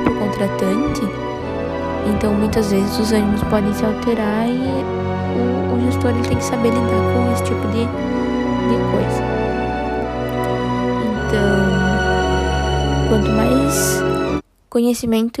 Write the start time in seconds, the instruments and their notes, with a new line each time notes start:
Already playing: double bass section B1, cello section B2, bassoon D3, french horn section B3, viola section B3 F#4, clarinet D4, violin section B4 D5 B5, cor anglais D5, flute B5
0.35 cor anglais D5
0.60 french horn section D4, flute D6, violin section D6
0.87 french horn section C#4, violin section C#6, flute C#6
1.14 french horn section B3, flute B5, violin section B5
1.40 double bass section E1, cello section E2, bassoon E3, french horn section A3, viola section B3 G4, clarinet C#4, violin section B4 E5 A5, cor anglais C#5, flute A5
1.66 french horn section B3, flute B5
1.71 violin section B5
1.96 french horn section G3, flute G5, violin section G5
2.22 french horn section A3, flute A5
2.26 violin section A5
2.48 french horn section G3, clarinet B3, viola section B3 G4, violin section B4 E5, cor anglais B4, flute G5
2.54 violin section G5
3.05 clarinet A3
3.58 clarinet B3, violin section D5
3.83 french horn section B3, flute B5
3.88 violin section B5
4.09 french horn section A3, flute A5, violin section A5
4.38 french horn section G3, flute G5, violin section G5
4.64 double bass section F#1, timpani F#2, cello section F#2, french horn section F#3, bassoon F#3, viola section F#3 F#4, violin section A#4 C#5 F#5, cor anglais A#4, flute F#5
4.69 clarinet A#3
5.23 clarinet C#4, cor anglais D5
5.78 bassoon E3, viola section F#3 F#4, french horn section C#4, violin section A#4 C#5 C#6, cor anglais C#5, flute C#6
6.34 cor anglais A#4
6.86 cor anglais F#5
7.40 cor anglais E5
7.91 double bass section B1, cello section B2, bassoon D3, viola section F#3 F#4, french horn section B3, violin section B4 D5, cor anglais D5, flute B5
7.95 violin section B5
8.46 bassoon F#3
8.97 bassoon E3, french horn section A3, cor anglais F#5, flute A5, violin section A5
9.52 bassoon D3
10.02 viola section F#3 F#4, french horn section B3, clarinet B3, violin section B4 D5 B5, cor anglais E5, flute B5
10.59 clarinet B3, cor anglais D5
11.13 double bass section C#2, cello section C#3, bassoon C#3, viola section F#3 F#4, clarinet A#3, french horn section F#4, violin section A#4 E5 F#6, cor anglais A#4, flute F#6
11.68 bassoon F#3
12.18 bassoon E3, clarinet C#4
12.71 bassoon D3
13.21 bassoon C#3, viola section F#3 F#4, clarinet C#4, french horn section E4, violin section A#4 E5 E6, cor anglais C#5, flute E6
13.74 french horn section F#4, flute F#6, violin section F#6
14.00 french horn section E4, flute E6, violin section E6
14.27 double bass section D2, cello section D3, viola section F#3 F#4, bassoon F#3, clarinet B3, french horn section D4, violin section B4 D5 D6, cor anglais B4, flute D6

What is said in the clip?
para o contratante. Então, muitas vezes os ânimos podem se alterar e o, o gestor ele tem que saber lidar com esse tipo de, de coisa. Então, quanto mais conhecimento